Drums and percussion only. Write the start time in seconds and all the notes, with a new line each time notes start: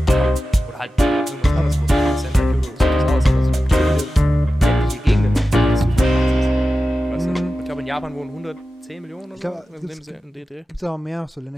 0.07 kick, closed hi-hat, cabasa
0.36 cabasa
0.54 kick, closed hi-hat, cabasa
0.98 kick, closed hi-hat, cabasa
1.27 closed hi-hat, cabasa
1.44 kick, cross-stick, closed hi-hat
1.72 closed hi-hat, cabasa
1.88 kick, open hi-hat, cabasa
2.35 kick, closed hi-hat, cabasa
2.63 closed hi-hat
2.80 kick, closed hi-hat, cabasa
3.08 closed hi-hat
3.25 kick, cross-stick, closed hi-hat
3.54 closed hi-hat, cabasa
3.69 kick, open hi-hat, cabasa
3.99 cabasa
4.16 kick, closed hi-hat, cabasa
4.61 kick, closed hi-hat, cabasa
4.90 closed hi-hat, cabasa
5.07 kick, snare
5.36 snare, cabasa
5.52 mid tom, cabasa
5.81 floor tom
5.98 kick, crash, cabasa
7.35 cross-stick